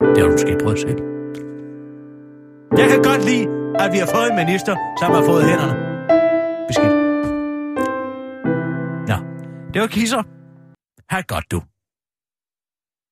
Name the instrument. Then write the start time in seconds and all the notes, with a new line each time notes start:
grand piano
0.01 C3 A3 D4 G4 B4
2.71 C3 A3 D4 G4
2.75 C5
3.75 E5
4.08 D5
4.30 F5
4.40 G5
4.76 A5
4.96 B5
5.07 C3 A3 D4 G4 D5 A5
5.42 C3 E3 C4 B4 C5
6.09 E4 E5
6.76 D4 D5
7.76 C4 C5
8.44 C3 E3 B4